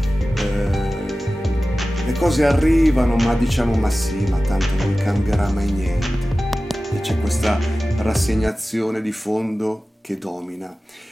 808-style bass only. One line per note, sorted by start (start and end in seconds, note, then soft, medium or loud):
0.00 0.20 G1 medium
0.21 0.90 F1 loud
1.45 2.49 A#1 loud
2.51 3.02 G1 loud
3.04 3.73 F1 loud
3.74 4.08 A#1 loud
4.27 4.79 G1 medium
4.80 5.32 G2 loud
5.33 5.85 A#1 medium
5.86 6.55 F1 loud
7.09 8.14 D2 loud
8.15 8.48 A#1 loud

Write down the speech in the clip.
Eh, le cose arrivano, ma diciamo ma sì, ma tanto non cambierà mai niente. E c'è questa rassegnazione di fondo che domina.